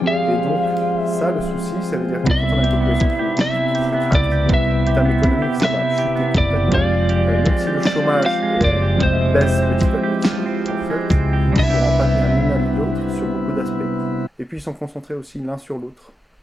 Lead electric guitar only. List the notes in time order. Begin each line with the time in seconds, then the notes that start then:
0.07 F5
1.00 E5
2.31 E5
3.41 E5
4.15 D5
4.54 E5
5.64 E5
6.38 D5
6.74 D5
7.87 D5
8.26 F5
8.64 D5
9.03 C5
11.59 E5